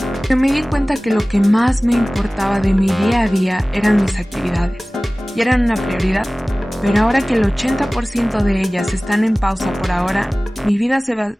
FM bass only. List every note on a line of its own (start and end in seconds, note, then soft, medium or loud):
0.00 0.22 F1 loud
0.48 0.70 F1 loud
1.92 2.14 F1 loud
2.16 2.38 G#1 loud
2.40 2.62 F1 loud
2.88 3.10 F2 loud
3.60 3.82 F1 loud
3.84 4.06 F1 loud
4.32 4.54 F1 loud
5.76 5.98 F1 loud
6.00 6.22 G#1 loud
6.24 6.46 F1 loud
6.48 6.94 F1 loud
6.96 7.18 G1 loud
7.20 7.42 F1 loud
7.44 7.66 F1 loud
7.68 7.90 F1 loud
8.16 8.38 F1 medium
9.60 9.82 F1 loud
9.84 10.06 G#1 loud
10.08 10.30 F1 loud
10.56 10.69 F1 loud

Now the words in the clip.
Pero me di cuenta que lo que más me importaba de mi día a día eran mis actividades y eran una prioridad. Pero ahora que el 80% de ellas están en pausa por ahora, mi vida se,